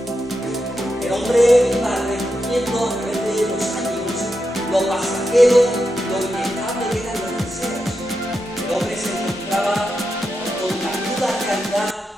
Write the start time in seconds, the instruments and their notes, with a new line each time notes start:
Already playing: string section C2 C3 G3 E4 G4, riser
0.07 felt piano C3 G3 C4 E4 G4, supersaw synth G3 C4 E4 C5 E5, analog synth lead E5, open hi-hat
0.19 closed hi-hat
0.31 supersaw synth G3 C4 E4 C5 E5, analog synth lead E5, snare, closed hi-hat
0.42 felt piano C3 G3 C4 E4 A4, closed hi-hat
0.54 supersaw synth G3 C4 E4 C5 E5, analog synth lead E5, open hi-hat
0.66 closed hi-hat
0.77 felt piano C3 G3 C4 E4 G4, supersaw synth G3 C4 E4 C5 A5, analog synth lead A5, snare, closed hi-hat
0.90 closed hi-hat
1.01 felt piano C3 G3 C4 E4 G4, supersaw synth G3 C4 E4 C5 D5, analog synth lead D5, open hi-hat
1.14 closed hi-hat
1.25 felt piano C3 G3 C4 E4 G4, supersaw synth G3 C4 E4 C5 E5, analog synth lead E5, snare, closed hi-hat
1.37 open hi-hat
1.49 supersaw synth G3 C4 E4 C5 E5, analog synth lead E5, open hi-hat
1.60 felt piano C3 G3 C4 E4 G4, closed hi-hat
1.72 supersaw synth G3 C4 E4 C5 E5, analog synth lead E5, snare, closed hi-hat
1.84 closed hi-hat
1.95 felt piano C3 G3 C4 E4 G4, supersaw synth G3 C4 E4 C5 E5, analog synth lead E5, open hi-hat
2.08 closed hi-hat
2.20 supersaw synth G3 C4 E4 C5 E5, analog synth lead E5, snare, closed hi-hat
2.31 felt piano C3 G3 C4 E4 A4, closed hi-hat
2.43 supersaw synth G3 C4 E4 C5 E5, analog synth lead E5, open hi-hat
2.55 closed hi-hat
2.66 felt piano C3 G3 C4 E4 G4, supersaw synth G3 C4 E4 C5 A5, analog synth lead A5, snare, closed hi-hat
2.79 closed hi-hat
2.90 felt piano G3 C4 E4 G4, supersaw synth G3 C4 E4 C5 D5, analog synth lead D5, open hi-hat
3.02 closed hi-hat
3.13 string section E2 B2 B4, felt piano G3 B3 E4 G4, supersaw synth G3 B3 E4 B4 E5, analog synth lead E5, snare, closed hi-hat
3.26 closed hi-hat
3.38 supersaw synth G3 B3 E4 B4 E5, analog synth lead E5, open hi-hat
3.49 felt piano G3 B3 E4 G4, closed hi-hat
3.61 supersaw synth G3 B3 E4 B4 E5, analog synth lead E5, snare, closed hi-hat
3.73 closed hi-hat
3.84 felt piano G3 B3 E4 G4, supersaw synth G3 B3 E4 B4 E5, analog synth lead E5, open hi-hat
3.97 closed hi-hat
4.09 supersaw synth G3 B3 E4 B4 E5, analog synth lead E5, snare, closed hi-hat
4.20 felt piano G3 B3 E4 A4, closed hi-hat
4.32 supersaw synth G3 B3 E4 B4 E5, analog synth lead E5, open hi-hat
4.44 closed hi-hat
4.55 felt piano G3 B3 E4 G4, supersaw synth G3 B3 E4 B4 A5, analog synth lead A5, snare, closed hi-hat
4.68 closed hi-hat
4.79 felt piano G3 B3 E4 G4, supersaw synth G3 B3 E4 B4 D5, analog synth lead D5, open hi-hat
4.91 closed hi-hat
5.02 felt piano G3 B3 E4 G4, supersaw synth G3 B3 E4 B4 E5, string section A4, analog synth lead E5, snare, closed hi-hat
5.15 open hi-hat
5.27 supersaw synth G3 B3 E4 B4 E5, analog synth lead E5, open hi-hat
5.38 felt piano G3 B3 E4 G4, closed hi-hat
5.50 supersaw synth G3 B3 E4 B4 E5, analog synth lead E5, snare, closed hi-hat
5.62 closed hi-hat
5.73 felt piano G3 B3 E4 G4, supersaw synth G3 B3 E4 B4 E5, analog synth lead E5, open hi-hat
5.86 closed hi-hat
5.98 supersaw synth G3 B3 E4 B4 E5, analog synth lead E5, snare, closed hi-hat
6.09 felt piano G3 B3 E4 A4, closed hi-hat
6.21 open hi-hat
6.33 supersaw synth G3 B3 E4 B4 G5, analog synth lead G5, closed hi-hat
6.44 felt piano G3 B3 E4 G4, snare, closed hi-hat
6.57 supersaw synth G3 B3 E4 B4 E5, analog synth lead E5, closed hi-hat
6.68 supersaw synth G3 B3 E4 B4 E5, analog synth lead E5, open hi-hat
6.80 supersaw synth G3 B3 E4 B4 G5, analog synth lead G5, closed hi-hat
6.91 string section F2 C3 A3 F4 C5, felt piano A3 C4 F4 A4, supersaw synth A3 C4 F4 C5 F5, analog synth lead F5, kick, snare, closed hi-hat, shaker
7.04 closed hi-hat, shaker
7.16 supersaw synth A3 C4 F4 C5 F5, analog synth lead F5, snare, open hi-hat, shaker
7.27 felt piano A3 C4 F4 A4, closed hi-hat, shaker
7.39 analog synth lead F5, kick, snare, closed hi-hat, shaker
7.51 closed hi-hat, shaker
7.62 felt piano A3 C4 F4 A4, supersaw synth A3 C4 F4 C5 F5, analog synth lead F5, snare, open hi-hat, shaker
7.75 closed hi-hat, shaker
7.86 supersaw synth A3 C4 F4 C5 F5, analog synth lead F5, kick, snare, closed hi-hat, shaker
7.98 felt piano A3 C4 F4 C5, closed hi-hat, shaker
8.10 supersaw synth A3 C4 F4 C5 F5, analog synth lead F5, snare, open hi-hat, shaker
8.22 closed hi-hat, shaker
8.33 felt piano A3 C4 F4 A4, supersaw synth A3 C4 F4 C5, analog synth lead A5, kick, snare, closed hi-hat, shaker
8.46 closed hi-hat
8.57 felt piano A3 C4 F4 A4, supersaw synth A3 C4 F4 C5 D5, analog synth lead D5, snare, open hi-hat, shaker
8.69 closed hi-hat, shaker
8.80 felt piano A3 C4 F4 A4, supersaw synth A3 C4 F4 C5 F5, string section B4, analog synth lead F5, kick, snare, closed hi-hat, shaker
8.93 open hi-hat, shaker
9.05 supersaw synth A3 C4 F4 C5 F5, analog synth lead F5, snare, open hi-hat, shaker
9.16 felt piano A3 C4 F4 A4, closed hi-hat, shaker
9.28 analog synth lead F5, kick, snare, closed hi-hat, shaker
9.40 closed hi-hat, shaker
9.51 felt piano A3 C4 F4 A4, supersaw synth A3 C4 F4 C5 F5, analog synth lead F5, snare, open hi-hat, shaker
9.64 closed hi-hat, shaker
9.75 supersaw synth A3 C4 F4 C5, analog synth lead F5, kick, snare, closed hi-hat, shaker
9.87 felt piano A3 C4 F4 C5, closed hi-hat, shaker
9.99 supersaw synth A3 C4 F4 C5 F5, analog synth lead F5, snare, open hi-hat, shaker
10.11 closed hi-hat, shaker
10.22 felt piano A3 C4 F4 A4, supersaw synth A3 F4, analog synth lead A5, kick, snare, closed hi-hat, shaker
10.35 closed hi-hat
10.46 felt piano A3 C4 F4 A4, supersaw synth A3 C4 F4 C5 D5, analog synth lead D5, snare, open hi-hat, shaker
10.58 closed hi-hat, shaker
10.69 felt piano G2 G3 B3 D4 G4, string section G2 D3 B3 G4 D5, supersaw synth B3 D4 G4 D5 G5, analog synth lead G5, kick, snare, closed hi-hat, shaker
10.82 snare, closed hi-hat, shaker
10.94 supersaw synth B3 D4 G4 D5 G5, analog synth lead G5, snare, open hi-hat, shaker
11.05 felt piano G2 G3 B3 D4 G4, snare, closed hi-hat, shaker
11.17 supersaw synth B3 D4 G4 D5 G5, analog synth lead G5, kick, snare, closed hi-hat, shaker
11.29 snare, closed hi-hat, shaker
11.40 felt piano G2 G3 B3 D4 G4, supersaw synth B3 D4 G4 D5 G5, analog synth lead G5, snare, open hi-hat, shaker
11.53 snare, closed hi-hat, shaker
11.64 supersaw synth B3 D4 G4 D5 G5, analog synth lead G5, kick, snare, closed hi-hat, shaker
11.76 felt piano G2 G3 B3 D4 A4, snare, closed hi-hat, shaker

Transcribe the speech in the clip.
El hombre iba recogiendo a través de los años lo pasajero, lo inestable que eran los deseos. El hombre se encontraba eh, con la cruda realidad